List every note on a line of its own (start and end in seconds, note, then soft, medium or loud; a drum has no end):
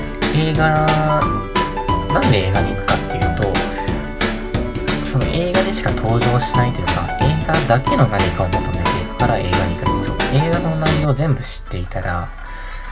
0.00 0.10 D4 medium
0.08 0.21 D4 soft
0.08 0.22 F#4 medium
0.08 0.22 A4 medium
0.08 muted upright bass stroke medium
0.21 0.39 A2 medium
0.21 0.43 D3 medium
0.21 0.43 A3 medium
0.21 0.43 D4 medium
0.21 0.43 F#4 loud
0.21 0.42 A4 loud
0.21 snare loud
0.21 closed hi-hat medium
0.42 0.55 F#4 soft
0.42 0.55 A4 medium
0.42 muted upright bass stroke medium
0.42 closed hi-hat medium
0.46 0.54 D4 soft
0.54 0.72 B2 medium
0.54 0.75 A3 medium
0.54 0.76 D4 medium
0.54 0.76 F#4 medium
0.54 0.74 A4 medium
0.54 kick loud
0.54 closed hi-hat medium
0.75 0.88 D4 soft
0.75 0.89 F#4 medium
0.75 0.88 A4 medium
0.75 muted upright bass stroke medium
0.75 kick medium
0.87 1.05 A1 medium
0.87 1.09 D3 medium
0.87 1.10 A3 medium
0.87 1.09 D4 medium
0.87 1.08 F#4 medium
0.87 1.06 A4 medium
0.87 1.10 A5 loud
0.87 snare loud
0.87 closed hi-hat medium
1.07 1.20 D4 soft
1.07 1.21 F#4 soft
1.07 1.21 A4 medium
1.07 1.22 B5 medium
1.07 muted upright bass stroke medium
1.21 1.39 G1 medium
1.21 1.42 G3 medium
1.21 1.42 D4 medium
1.21 1.42 G4 medium
1.21 1.40 B4 medium
1.21 1.53 D6 loud
1.21 kick loud
1.21 closed hi-hat medium
1.41 1.54 D4 soft
1.41 1.55 G4 soft
1.41 1.54 B4 soft
1.41 muted upright bass stroke medium
1.54 1.72 D2 medium
1.54 1.76 G3 medium
1.54 1.76 D4 medium
1.54 1.75 G4 medium
1.54 1.73 B4 medium
1.54 1.61 B5 loud
1.54 snare loud
1.54 closed hi-hat medium
1.74 1.88 D4 soft
1.74 1.89 G4 soft
1.74 1.88 B4 soft
1.74 1.88 A5 medium
1.74 closed hi-hat medium
1.88 2.06 E2 medium
1.88 2.09 G3 medium
1.88 2.09 D4 medium
1.88 2.09 G4 medium
1.88 2.07 B4 medium
1.88 2.08 B5 loud
1.88 kick loud
1.88 closed hi-hat medium
2.08 2.21 D4 soft
2.08 2.21 G4 soft
2.08 2.21 B4 medium
2.08 2.22 B5 loud
2.08 kick medium
2.21 2.39 G2 medium
2.21 2.42 G3 medium
2.21 2.42 D4 medium
2.21 2.43 G4 medium
2.21 2.40 B4 medium
2.21 2.57 A5 medium
2.21 snare loud
2.21 closed hi-hat medium
2.42 2.52 D4 soft
2.42 2.53 G4 medium
2.42 2.54 B4 medium
2.52 2.73 G1 medium
2.52 2.74 G3 medium
2.52 2.75 D4 medium
2.52 2.74 G4 medium
2.52 2.73 B4 medium
2.52 3.11 G5 medium
2.52 kick loud
2.52 closed hi-hat medium
2.75 2.87 D4 soft
2.75 2.88 G4 soft
2.75 2.88 B4 soft
2.75 muted upright bass stroke medium
2.88 3.06 D2 medium
2.88 3.09 G3 medium
2.88 3.09 D4 medium
2.88 3.08 G4 loud
2.88 3.07 B4 loud
2.88 snare loud
2.88 closed hi-hat medium
3.08 3.21 D4 soft
3.08 3.21 G4 soft
3.08 3.21 B4 medium
3.08 3.15 F#5 medium
3.08 muted upright bass stroke medium
3.08 closed hi-hat medium
3.21 3.39 E2 loud
3.21 3.42 G3 medium
3.21 3.42 D4 medium
3.21 3.42 G4 medium
3.21 3.41 B4 medium
3.21 3.56 F#5 medium
3.21 kick loud
3.21 closed hi-hat medium
3.42 3.54 D4 soft
3.42 3.54 G4 soft
3.42 3.54 B4 medium
3.42 kick medium
3.54 3.72 C#2 loud
3.54 3.75 G3 medium
3.54 3.76 D4 medium
3.54 3.76 G4 medium
3.54 3.74 B4 loud
3.54 3.76 G5 medium
3.54 snare loud
3.54 closed hi-hat medium
3.75 3.87 D4 soft
3.75 3.88 G4 soft
3.75 3.88 B4 medium
3.75 4.39 A5 medium
3.75 muted upright bass stroke medium
3.87 4.05 D2 loud
3.87 4.08 D3 medium
3.87 4.09 A3 medium
3.87 4.09 D4 medium
3.87 4.08 F#4 medium
3.87 4.06 A4 medium
3.87 kick loud
3.87 closed hi-hat medium
4.08 4.20 D4 soft
4.08 4.20 F#4 soft
4.08 4.20 A4 medium
4.08 muted upright bass stroke medium
4.20 4.39 A2 medium
4.20 4.41 D3 medium
4.20 4.42 A3 medium
4.20 4.42 D4 loud
4.20 4.42 F#4 loud
4.20 4.41 A4 loud
4.20 snare loud
4.20 closed hi-hat medium
4.42 4.54 D4 soft
4.42 4.55 F#4 medium
4.42 4.54 A4 medium
4.42 muted upright bass stroke medium
4.42 closed hi-hat medium
4.54 4.71 B2 medium
4.54 4.75 A3 medium
4.54 4.75 D4 medium
4.54 4.75 F#4 medium
4.54 4.73 A4 medium
4.54 kick loud
4.54 closed hi-hat medium
4.74 4.87 D4 medium
4.74 4.87 F#4 medium
4.74 4.87 A4 medium
4.74 muted upright bass stroke medium
4.74 kick medium
4.87 5.08 D3 medium
4.87 5.05 D3 loud
4.87 5.08 A3 medium
4.87 5.09 D4 medium
4.87 5.08 F#4 loud
4.87 5.07 A4 loud
4.87 snare loud
4.87 closed hi-hat medium
5.08 5.20 D4 soft
5.08 5.20 F#4 medium
5.08 5.21 A4 medium
5.08 muted upright bass stroke medium
5.20 5.38 D2 loud
5.20 5.41 D3 medium
5.20 5.42 A3 medium
5.20 5.42 D4 medium
5.20 5.42 F#4 medium
5.20 5.40 A4 loud
5.20 kick loud
5.20 closed hi-hat medium
5.41 5.53 D4 soft
5.41 5.53 F#4 medium
5.41 5.54 A4 medium
5.41 muted upright bass stroke medium
5.53 5.72 A2 medium
5.53 5.74 D3 medium
5.53 5.75 A3 loud
5.53 5.75 D4 loud
5.53 5.75 F#4 medium
5.53 5.74 A4 loud
5.53 snare loud
5.53 closed hi-hat medium
5.75 5.88 D4 medium
5.75 5.88 F#4 medium
5.75 5.87 A4 medium
5.75 muted upright bass stroke medium
5.75 closed hi-hat medium
5.87 6.05 B2 loud
5.87 6.08 A3 medium
5.87 6.09 D4 medium
5.87 6.08 F#4 medium
5.87 6.07 A4 medium
5.87 kick loud
5.87 closed hi-hat medium
6.08 6.21 D4 soft
6.08 6.21 F#4 medium
6.08 6.21 A4 medium
6.08 muted upright bass stroke medium
6.08 kick medium
6.20 6.38 B1 loud
6.20 6.41 D3 medium
6.20 6.42 A3 medium
6.20 6.42 D4 medium
6.20 6.42 F#4 medium
6.20 6.40 A4 medium
6.20 6.43 F#5 medium
6.20 snare loud
6.20 closed hi-hat medium
6.41 6.54 D4 soft
6.41 6.54 F#4 soft
6.41 6.54 A4 medium
6.41 6.53 A5 loud
6.41 muted upright bass stroke medium
6.53 6.72 A1 loud
6.53 6.74 A2 medium
6.53 6.75 E3 medium
6.53 6.75 A3 medium
6.53 6.74 C#4 medium
6.53 6.73 E4 medium
6.53 6.72 A4 medium
6.53 6.88 B5 loud
6.53 kick loud
6.53 closed hi-hat medium
6.73 6.86 A3 soft
6.73 6.86 C#4 soft
6.73 6.86 E4 soft
6.73 6.86 A4 soft
6.73 muted upright bass stroke medium
6.86 7.05 E2 medium
6.86 7.07 A2 medium
6.86 7.07 E3 medium
6.86 7.08 A3 medium
6.86 7.07 C#4 medium
6.86 7.06 E4 medium
6.86 7.05 A4 medium
6.86 7.08 A5 loud
6.86 snare loud
6.86 closed hi-hat medium
7.06 7.18 A3 soft
7.06 7.19 C#4 soft
7.06 7.19 E4 soft
7.06 7.19 A4 medium
7.06 7.21 F#5 medium
7.06 muted upright bass stroke medium
7.06 closed hi-hat medium
7.19 7.38 F#2 medium
7.19 7.41 A3 medium
7.19 7.40 C#4 medium
7.19 7.39 E4 medium
7.19 7.38 A4 medium
7.19 7.83 A5 loud
7.19 kick loud
7.19 closed hi-hat medium
7.39 7.51 A3 soft
7.39 7.52 C#4 soft
7.39 7.53 E4 soft
7.39 7.53 A4 medium
7.39 muted upright bass stroke medium
7.39 kick medium
7.52 7.74 A2 medium
7.52 7.71 A2 medium
7.52 7.74 E3 medium
7.52 7.74 A3 medium
7.52 7.74 C#4 medium
7.52 7.73 E4 medium
7.52 7.71 A4 medium
7.52 snare loud
7.52 closed hi-hat medium
7.73 7.86 A3 soft
7.73 7.86 C#4 medium
7.73 7.87 E4 medium
7.73 7.86 A4 medium
7.73 muted upright bass stroke medium
7.86 8.04 A1 loud
7.86 8.08 A2 medium
7.86 8.08 E3 medium
7.86 8.08 A3 medium
7.86 8.08 C#4 medium
7.86 8.07 E4 medium
7.86 8.06 A4 medium
7.86 8.18 B5 medium
7.86 kick loud
7.86 closed hi-hat medium
8.06 8.18 A3 soft
8.06 8.19 C#4 soft
8.06 8.19 E4 soft
8.06 8.19 A4 soft
8.06 muted upright bass stroke medium
8.18 8.37 E2 medium
8.18 8.40 A2 medium
8.18 8.40 E3 medium
8.18 8.40 A3 medium
8.18 8.41 C#4 loud
8.18 8.39 E4 medium
8.18 8.38 A4 medium
8.18 8.52 A5 loud
8.18 snare loud
8.18 closed hi-hat medium
8.39 8.51 A3 soft
8.39 8.53 C#4 soft
8.39 8.53 E4 soft
8.39 8.53 A4 medium
8.39 closed hi-hat medium
8.52 8.70 F#2 medium
8.52 8.74 A3 medium
8.52 8.75 C#4 medium
8.52 8.73 E4 medium
8.52 8.72 A4 medium
8.52 8.88 A5 loud
8.52 kick loud
8.52 closed hi-hat medium
8.73 8.85 A3 soft
8.73 8.85 C#4 soft
8.73 8.86 E4 medium
8.73 8.86 A4 soft
8.73 muted upright bass stroke medium
8.73 kick medium
8.85 9.04 C#2 medium
8.85 9.07 A2 medium
8.85 9.07 E3 medium
8.85 9.07 A3 medium
8.85 9.07 C#4 medium
8.85 9.06 E4 medium
8.85 9.05 A4 medium
8.85 9.20 B5 loud
8.85 snare loud
8.85 closed hi-hat medium
9.06 9.18 A3 soft
9.06 9.20 C#4 medium
9.06 9.20 E4 soft
9.06 9.19 A4 medium
9.06 muted upright bass stroke medium
9.19 9.37 D2 loud
9.19 9.40 D3 medium
9.19 9.40 A3 medium
9.19 9.41 D4 medium
9.19 9.39 F#4 medium
9.19 9.38 A4 medium
9.19 9.51 A5 loud
9.19 kick loud
9.19 closed hi-hat medium
9.39 9.51 D4 soft
9.39 9.51 F#4 soft
9.39 9.52 A4 medium
9.39 muted upright bass stroke medium
9.51 9.70 A1 medium
9.51 9.73 D3 medium
9.51 9.73 A3 medium
9.51 9.73 D4 medium
9.51 9.73 F#4 medium
9.51 9.72 A4 medium
9.51 9.84 A5 loud
9.51 snare loud
9.51 closed hi-hat medium
9.73 9.84 D4 soft
9.73 9.86 F#4 soft
9.73 9.86 A4 medium
9.73 muted upright bass stroke medium
9.73 closed hi-hat medium
9.84 10.04 G1 medium
9.84 10.06 G3 medium
9.84 10.07 D4 medium
9.84 10.06 G4 medium
9.84 10.04 B4 medium
9.84 10.20 B5 loud
9.84 kick loud
9.84 closed hi-hat medium
10.06 10.17 D4 soft
10.06 10.18 G4 medium
10.06 10.19 B4 soft
10.06 kick medium
10.17 10.37 B1 loud
10.17 10.39 G3 medium
10.17 10.40 D4 medium
10.17 10.39 G4 medium
10.17 10.38 B4 medium
10.17 10.41 G5 medium
10.17 snare loud
10.17 closed hi-hat medium
10.39 10.53 D4 soft
10.39 10.53 G4 medium
10.39 10.52 B4 medium
10.39 11.05 A5 medium
10.39 muted upright bass stroke medium
10.51 10.70 A1 medium
10.51 10.73 A2 medium
10.51 10.73 E3 medium
10.51 10.73 A3 medium
10.51 10.73 C#4 medium
10.51 10.72 E4 medium
10.51 10.71 C#5 medium
10.51 kick loud
10.51 closed hi-hat medium
10.72 10.85 A3 soft
10.72 10.86 C#4 soft
10.72 10.86 E4 soft
10.72 10.85 C#5 soft
10.72 muted upright bass stroke medium
10.86 11.03 E2 loud
10.86 11.05 A2 medium
10.86 11.05 E3 loud
10.86 11.05 A3 medium
10.86 11.05 C#4 loud
10.86 11.05 E4 loud
10.86 11.05 C#5 loud
10.86 snare loud
10.86 closed hi-hat medium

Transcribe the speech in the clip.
映画、なんで映画に行くかっていうと、その映画にしか登場しないというか、映画だけの何かを求めていくから映画に行くんですよ。映画の内容を全部知っていたら、